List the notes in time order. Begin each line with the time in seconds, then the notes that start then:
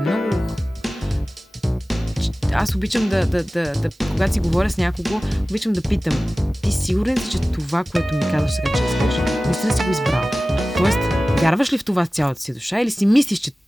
Already playing: G3 D4 E4 B4
0.06 G3 D4 E4 B4
0.32 A1, kick, closed hi-hat
0.48 closed hi-hat
0.58 kick, closed hi-hat
0.75 G1, closed hi-hat
0.84 G1, snare, closed hi-hat
1.01 G1, closed hi-hat
1.11 kick, closed hi-hat
1.28 closed hi-hat
1.37 closed hi-hat
1.54 B1, closed hi-hat
1.63 B1, kick, closed hi-hat
1.81 closed hi-hat
1.90 A1, snare, closed hi-hat
2.07 closed hi-hat
2.16 A1, kick, closed hi-hat
2.33 closed hi-hat
2.43 G1, kick, closed hi-hat
2.60 closed hi-hat
2.69 kick, closed hi-hat
2.86 F#1, closed hi-hat
2.95 F#1, snare, closed hi-hat
3.12 F#1, closed hi-hat
3.22 kick, closed hi-hat
3.39 closed hi-hat
3.48 closed hi-hat
3.65 A1, closed hi-hat
3.74 A1, closed hi-hat
3.91 closed hi-hat
4.00 G1, snare, closed hi-hat
4.17 kick, closed hi-hat
4.27 E1, kick, closed hi-hat
4.44 closed hi-hat
4.53 kick, closed hi-hat
4.70 closed hi-hat
4.79 kick, closed hi-hat
4.97 G1, closed hi-hat
5.05 G1, snare, closed hi-hat
5.22 G1, closed hi-hat
5.31 kick, closed hi-hat
5.49 closed hi-hat
5.57 closed hi-hat
5.75 E1, closed hi-hat
5.84 E1, kick, closed hi-hat
6.02 closed hi-hat
6.11 A1, snare, closed hi-hat
6.28 closed hi-hat
6.37 G1, kick, closed hi-hat
6.54 closed hi-hat
6.64 F#1, kick, closed hi-hat
6.80 closed hi-hat
6.90 kick, closed hi-hat
7.07 E1, closed hi-hat
7.16 E1, snare, closed hi-hat
7.33 E1, closed hi-hat
7.43 kick, closed hi-hat
7.60 closed hi-hat
7.69 closed hi-hat
7.86 F#1, closed hi-hat
7.95 F#1 D#5, kick, closed hi-hat
8.12 closed hi-hat
8.21 F#2, snare, closed hi-hat
8.39 F#2, kick, closed hi-hat
8.48 kick, closed hi-hat
8.65 F#1 C#5, closed hi-hat
8.74 B1 A3 B3 D#4 F#4 B4, kick, closed hi-hat, crash, tambourine
8.91 muted clean electric guitar stroke, closed hi-hat
9.00 A3 B3 C#4 D4 F#4 B4, kick, closed hi-hat
9.08 D#4
9.18 A1, kick, closed hi-hat
9.27 C#2 D#4, snare, closed hi-hat, tambourine
9.44 C#2, closed hi-hat
9.53 muted clean electric guitar stroke, open hi-hat, tambourine
9.70 B1 B3, kick, closed hi-hat
9.79 A3 A4, closed hi-hat, tambourine
9.97 closed hi-hat
10.06 B1 D#5, muted clean electric guitar stroke, kick, snare, closed hi-hat, tambourine
10.23 B3, closed hi-hat
10.32 C#2, muted clean electric guitar stroke, snare, closed hi-hat, tambourine
10.49 C#2, kick, closed hi-hat
10.58 F#3 A3 B3 D#4 F#4 B4, open hi-hat, tambourine
10.75 E1 A3 C#5, closed hi-hat
10.84 A1 A3 C#4 E4 G#4 B4 C#5, kick, closed hi-hat, tambourine
11.01 muted clean electric guitar stroke, closed hi-hat
11.11 A3 B3 C#4 E4 G#4 C#5, kick, closed hi-hat
11.28 G#1, kick, closed hi-hat
11.37 A1 C#4, snare, closed hi-hat, tambourine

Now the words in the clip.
Много аз обичам да, да, да, да, когато си говоря с някого, обичам да питам, ти сигурен си, че това, което ми казваш сега, че искаш, наистина си го избрал? Тоест, вярваш ли в това с цялата си душа или си мислиш, че